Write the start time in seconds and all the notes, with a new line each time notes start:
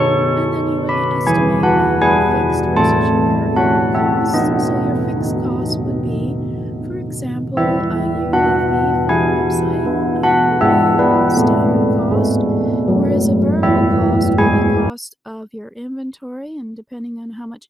Already playing: B3 D#4 C#6
0.89 B5
1.27 E3 G#5
1.63 F#5
2.01 E4 B4 G#5
2.76 A3 A5
3.56 E4 C#5 F#5
3.95 E5
4.34 B3 D#5
5.16 D#4
7.57 E3 B4 E5
8.33 B3 F#5
9.09 E4 G#5
9.86 B3
10.23 F#5
10.61 G#3 B4 E5
10.99 B4
11.37 A3
12.11 G#3
12.88 F#3
13.63 E3 B4 E5
14.38 G#3 G#5